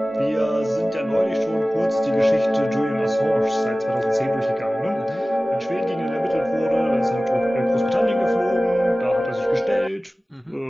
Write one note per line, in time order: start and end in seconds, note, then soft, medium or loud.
0.00 4.16 A1 medium
0.00 4.19 A3 medium
0.00 4.20 A4 medium
0.00 9.88 C#5 medium
0.00 5.43 E5 medium
0.29 9.88 G5 medium
4.19 9.88 A#1 medium
4.19 9.88 A#3 medium
4.38 9.88 A#4 medium
5.09 9.88 C5 medium